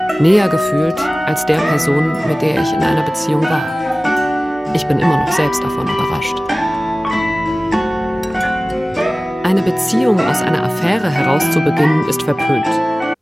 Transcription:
0.09 steel-string acoustic guitar B3 D#4 F#4, pedal steel guitar E5
0.29 pedal steel guitar C5
0.34 steel-string acoustic guitar B2 F#3 B3 D#4 F#4, pedal steel guitar D#5
0.95 steel-string acoustic guitar F#3 B3 D#4 F#4, pedal steel guitar F#5
1.57 steel-string acoustic guitar E2 B2 E3 G3 B3 E4, fingered electric bass E2, pedal steel guitar E5
2.19 fingered electric bass B1, steel-string acoustic guitar E3 G3 B3 E4
2.25 resonator guitar played with a steel bar A3
2.30 pedal steel guitar D5
2.57 resonator guitar played with a steel bar E4, pedal steel guitar G5
2.81 fingered electric bass A1, steel-string acoustic guitar A2 E3 B3 C4 E4, pedal steel guitar A5
3.42 steel-string acoustic guitar E3 B3 C4 E4, pedal steel guitar G5
3.79 steel-string acoustic guitar B3 C4 E4
3.83 resonator guitar played with a steel bar D#4
3.89 pedal steel guitar F#5
4.04 fingered electric bass D2, steel-string acoustic guitar D3 A3 D4 F#4, pedal steel guitar F#5
4.65 fingered electric bass D2, steel-string acoustic guitar D3 A3 D4 F#4
5.01 steel-string acoustic guitar A3 D4 F#4, pedal steel guitar A5
5.27 steel-string acoustic guitar E2 B2 E3 G3 B3, fingered electric bass E2, resonator guitar played with a steel bar G4, pedal steel guitar B5
5.87 steel-string acoustic guitar E3 G3 B3, resonator guitar played with a steel bar G4, pedal steel guitar B5
6.24 steel-string acoustic guitar E3 G3 B3
6.49 fingered electric bass A1, steel-string acoustic guitar A2 E3 A3 C#4 E4, pedal steel guitar A5
7.05 resonator guitar played with a steel bar A4, pedal steel guitar C#6
7.10 fingered electric bass A1, steel-string acoustic guitar E3 A3 C#4 E4, pedal steel guitar B5
7.45 steel-string acoustic guitar A3 C#4 E4
7.71 fingered electric bass A1, steel-string acoustic guitar A2 F#3 A3 C4 F#4, pedal steel guitar A5
8.32 steel-string acoustic guitar F#3 A3 C4 F#4, pedal steel guitar F#5
8.69 steel-string acoustic guitar A3 C4 F#4
8.94 fingered electric bass B1, steel-string acoustic guitar B2 E3 B3 E4 F#4, pedal steel guitar E5
9.56 fingered electric bass B1, steel-string acoustic guitar E3 B3 E4 F#4
9.93 steel-string acoustic guitar B3 E4 F#4
10.17 fingered electric bass B1, steel-string acoustic guitar B2 F#3 B3 D#4 F#4, pedal steel guitar F#5
10.54 fingered electric bass B2
10.79 fingered electric bass A2, steel-string acoustic guitar F#3 B3 D#4 F#4
11.16 fingered electric bass F#2, steel-string acoustic guitar B3 D#4 F#4, pedal steel guitar F#5
11.40 steel-string acoustic guitar E2 B2 E3 G3 B3, fingered electric bass E2, resonator guitar played with a steel bar E4, pedal steel guitar G5
11.77 resonator guitar played with a steel bar G4, pedal steel guitar B5
12.02 fingered electric bass B1, steel-string acoustic guitar E3 G3 B3
12.39 resonator guitar played with a steel bar E4, pedal steel guitar G5
12.63 fingered electric bass A1, steel-string acoustic guitar A2 E3 A3 C4 E4, pedal steel guitar A5
13.00 resonator guitar played with a steel bar D4, pedal steel guitar F#5

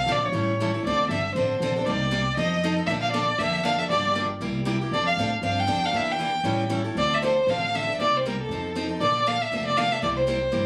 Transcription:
Already playing: violin F5
0.06 upright bass A#1, steel-string acoustic guitar D3 F3 C4 D4 A4
0.12 violin D5
0.25 violin C#5
0.32 upright bass A1, steel-string acoustic guitar E3 G3 C#4 E4 A4
0.60 steel-string acoustic guitar E3 G3 C#4 E4 A4
0.74 steel-string acoustic guitar C#4 E4 A4
0.83 upright bass D2, steel-string acoustic guitar D3 F3 C4, violin D5
0.87 steel-string acoustic guitar D4 A4
1.09 upright bass G1, steel-string acoustic guitar D3 F3 C4 D4 A4, violin E5
1.35 upright bass A1, steel-string acoustic guitar D3 F3 C4 D4 A4, violin C5
1.60 upright bass A#1, steel-string acoustic guitar D3 F3 C4 D4 A4
1.76 steel-string acoustic guitar C4 D4 A4
1.86 upright bass C2, steel-string acoustic guitar C3 G3 A#3 D#4 G4, violin D5
2.11 steel-string acoustic guitar C3 G3 A#3 D#4 G4
2.37 upright bass F2, steel-string acoustic guitar F3 C4 D#4 A4, violin D#5
2.63 steel-string acoustic guitar F3 C4 D#4 A4
2.77 steel-string acoustic guitar C4 D#4 A4
2.87 upright bass A#1, steel-string acoustic guitar D3 F3 A#3 A4, violin E5
2.91 steel-string acoustic guitar D4
3.02 violin F5
3.12 steel-string acoustic guitar D3 F3 A#3 D4 A4, violin D5
3.39 upright bass F2, steel-string acoustic guitar D3 F3 A#3 D4 A4, violin E5
3.64 steel-string acoustic guitar D3 F3 A#3 D4 A4, violin F5
3.79 steel-string acoustic guitar A#3 D4 A4, violin E5
3.90 upright bass G1, steel-string acoustic guitar D3 F3 A#3 D4 G4, violin D5
4.15 steel-string acoustic guitar D3 F3 A#3 D4 G4
4.40 upright bass C2, steel-string acoustic guitar C3 G3 A#3 E4 G4
4.65 steel-string acoustic guitar C3 G3 A#3 E4 G4
4.81 steel-string acoustic guitar A#3 E4 G4
4.91 upright bass F2, steel-string acoustic guitar F3 C4 D4 A4, violin D5
5.07 violin F5
5.17 upright bass A2, steel-string acoustic guitar F3 C4 D4 A4
5.42 upright bass G2, steel-string acoustic guitar F3 C4 D4 A4, violin F5
5.60 violin G5
5.67 upright bass F2, steel-string acoustic guitar F3 C4 D4 A4
5.83 steel-string acoustic guitar C4 D4 A4, violin F5
5.93 upright bass E2, steel-string acoustic guitar E3 A#3 D4 G4
5.97 violin E5
6.12 violin G5
6.19 steel-string acoustic guitar E3 A#3 D4 G4
6.44 upright bass A1, steel-string acoustic guitar E3 G3 C#4 E4 A4
6.69 steel-string acoustic guitar E3 G3 C#4 E4 A4
6.84 steel-string acoustic guitar C#4 E4 A4
6.95 upright bass D2, steel-string acoustic guitar D3 F3 C4 D4 A4, violin D5
7.14 violin E5
7.22 steel-string acoustic guitar D3 F3 C4 D4 A4, violin C5
7.47 upright bass A1, steel-string acoustic guitar D3 F3 C4 D4 A4, violin F5
7.74 steel-string acoustic guitar D3 F3 C4 D4 A4, violin E5
7.87 steel-string acoustic guitar C4 D4 A4
7.99 upright bass C2, steel-string acoustic guitar C3 G3 A#3 D#4 G4, violin D5
8.17 violin C5
8.26 steel-string acoustic guitar C3 G3 A#3 D#4 G4, violin A#4
8.42 violin A4
8.49 upright bass F2, steel-string acoustic guitar F3 C4 D#4 A4
8.75 steel-string acoustic guitar F3 C4 D#4 A4
8.89 steel-string acoustic guitar C4 D#4 A4
9.00 upright bass A#1, steel-string acoustic guitar D3 F3 A#3 D4 A4, violin D5
9.26 steel-string acoustic guitar D3 F3 A#3 D4 A4, violin F5
9.42 violin E5
9.52 upright bass F1, steel-string acoustic guitar D3 F3 A#3 D4 A4
9.67 violin D5
9.77 steel-string acoustic guitar D3 F3 A#3 D4 A4, violin F5
9.92 steel-string acoustic guitar A#3 D4 A4, violin E5
10.02 upright bass C2, steel-string acoustic guitar C3 G3 A#3 E4 G4, violin D5
10.16 violin C5
10.27 steel-string acoustic guitar C3 G3 A#3 E4 G4
10.52 upright bass G1, steel-string acoustic guitar C3 G3 A#3 E4 G4

